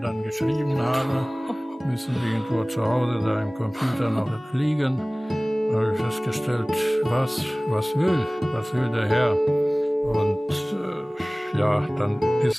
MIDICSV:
0, 0, Header, 1, 2, 480
1, 0, Start_track
1, 0, Tempo, 695249
1, 36, Time_signature, 12, 3, 24, 8
1, 8649, End_track
2, 0, Start_track
2, 0, Title_t, "Steel-string acoustic guitar"
2, 0, Program_c, 0, 25
2, 37, Note_on_c, 0, 45, 67
2, 44, Note_on_c, 0, 69, 63
2, 279, Note_on_c, 0, 64, 56
2, 470, Note_off_c, 0, 45, 0
2, 522, Note_on_c, 0, 61, 56
2, 754, Note_off_c, 0, 64, 0
2, 757, Note_on_c, 0, 45, 73
2, 762, Note_on_c, 0, 64, 60
2, 1191, Note_off_c, 0, 45, 0
2, 1235, Note_off_c, 0, 61, 0
2, 1243, Note_on_c, 0, 61, 56
2, 1487, Note_on_c, 0, 45, 72
2, 1488, Note_off_c, 0, 69, 0
2, 1491, Note_on_c, 0, 71, 58
2, 1720, Note_off_c, 0, 64, 0
2, 1728, Note_on_c, 0, 64, 57
2, 1917, Note_off_c, 0, 45, 0
2, 1961, Note_off_c, 0, 61, 0
2, 1969, Note_on_c, 0, 61, 55
2, 2206, Note_off_c, 0, 64, 0
2, 2211, Note_on_c, 0, 45, 71
2, 2222, Note_on_c, 0, 64, 57
2, 2639, Note_off_c, 0, 45, 0
2, 2687, Note_off_c, 0, 61, 0
2, 2713, Note_on_c, 0, 61, 58
2, 2900, Note_off_c, 0, 71, 0
2, 2905, Note_off_c, 0, 64, 0
2, 2910, Note_off_c, 0, 61, 0
2, 2939, Note_on_c, 0, 50, 69
2, 2943, Note_on_c, 0, 66, 46
2, 3200, Note_on_c, 0, 62, 45
2, 3365, Note_off_c, 0, 50, 0
2, 3437, Note_on_c, 0, 57, 49
2, 3656, Note_off_c, 0, 66, 0
2, 3659, Note_on_c, 0, 69, 97
2, 3673, Note_on_c, 0, 50, 73
2, 4091, Note_off_c, 0, 50, 0
2, 4132, Note_off_c, 0, 69, 0
2, 4135, Note_on_c, 0, 66, 93
2, 4384, Note_on_c, 0, 50, 68
2, 4393, Note_off_c, 0, 62, 0
2, 4396, Note_on_c, 0, 62, 46
2, 4611, Note_off_c, 0, 66, 0
2, 4617, Note_on_c, 0, 69, 96
2, 4807, Note_off_c, 0, 50, 0
2, 4851, Note_off_c, 0, 69, 0
2, 4869, Note_on_c, 0, 66, 77
2, 5089, Note_off_c, 0, 66, 0
2, 5092, Note_on_c, 0, 69, 94
2, 5105, Note_on_c, 0, 50, 70
2, 5527, Note_off_c, 0, 50, 0
2, 5569, Note_off_c, 0, 69, 0
2, 5575, Note_on_c, 0, 66, 85
2, 5792, Note_off_c, 0, 62, 0
2, 5803, Note_off_c, 0, 66, 0
2, 5812, Note_on_c, 0, 66, 90
2, 5817, Note_on_c, 0, 50, 71
2, 6054, Note_on_c, 0, 62, 45
2, 6242, Note_off_c, 0, 50, 0
2, 6281, Note_off_c, 0, 66, 0
2, 6284, Note_on_c, 0, 69, 83
2, 6529, Note_off_c, 0, 62, 0
2, 6538, Note_on_c, 0, 50, 73
2, 6542, Note_on_c, 0, 62, 49
2, 6962, Note_off_c, 0, 50, 0
2, 6993, Note_off_c, 0, 69, 0
2, 7002, Note_on_c, 0, 69, 82
2, 7112, Note_off_c, 0, 69, 0
2, 7241, Note_on_c, 0, 66, 79
2, 7249, Note_on_c, 0, 50, 75
2, 7490, Note_off_c, 0, 62, 0
2, 7676, Note_off_c, 0, 50, 0
2, 7720, Note_off_c, 0, 66, 0
2, 7731, Note_on_c, 0, 66, 75
2, 7968, Note_on_c, 0, 50, 63
2, 8203, Note_off_c, 0, 50, 0
2, 8208, Note_on_c, 0, 49, 59
2, 8432, Note_off_c, 0, 66, 0
2, 8434, Note_on_c, 0, 69, 82
2, 8440, Note_off_c, 0, 49, 0
2, 8443, Note_on_c, 0, 47, 65
2, 8649, Note_off_c, 0, 47, 0
2, 8649, Note_off_c, 0, 57, 0
2, 8649, Note_off_c, 0, 69, 0
2, 8649, End_track
0, 0, End_of_file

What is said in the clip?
dann geschrieben habe, müssen irgendwo zu Hause da im Computer noch liegen. Habe ich festgestellt, was, was will, was will der Herr? Und äh, ja, dann ist